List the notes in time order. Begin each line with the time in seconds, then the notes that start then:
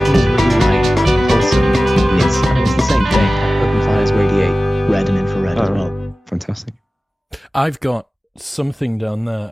Already playing: G1 B3 G4
0.05 B4, closed hi-hat, shekere
0.14 A3 D5, kick, closed hi-hat, high conga, shekere
0.27 B4
0.37 G1 G3 B3 E4 G4, cross-stick, closed hi-hat, low agogo, shekere
0.50 D4, closed hi-hat, shekere
0.59 B3 D4 F#4, kick, cross-stick, closed hi-hat, muted conga, high conga, low agogo, shekere
0.72 D4
0.83 D4, closed hi-hat, shekere
0.96 G3 E4, cross-stick, closed hi-hat, low agogo, shekere
1.05 B3 F#4 D5, kick, closed hi-hat, high conga, shekere
1.18 B3 B4
1.28 G1 B3 G4 D5, cross-stick, closed hi-hat, muted conga, low agogo, shekere
1.39 D4, closed hi-hat
1.51 C2 C4, kick, closed hi-hat, muted conga, shekere
1.63 C4
1.73 B3 C4, cross-stick, closed hi-hat, muted conga, low conga, low agogo, shekere
1.86 B4, closed hi-hat, shekere
1.96 A3 C5, kick, closed hi-hat, high conga, shekere
2.09 B4
2.20 C2 B3 E4, cross-stick, closed hi-hat, low agogo, shekere
2.33 C4, closed hi-hat, shekere
2.42 C4, kick, cross-stick, closed hi-hat, muted conga, low conga, shekere
2.46 low agogo
2.55 C4
2.65 C4, closed hi-hat, high conga, shekere
2.77 cross-stick, closed hi-hat, shekere
2.81 low agogo
2.88 C5, kick, closed hi-hat, high conga, shekere
3.00 B4, high conga
3.05 D4
3.10 G1 G3 B3 G4, kick, crash, muted conga, low agogo, shekere
3.17 B4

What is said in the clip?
Feels really like wholesome. Mm. It's, I mean, it's the same thing. Like open fires radiate red and infrared oh, as well. Fantastic. I've got something down there.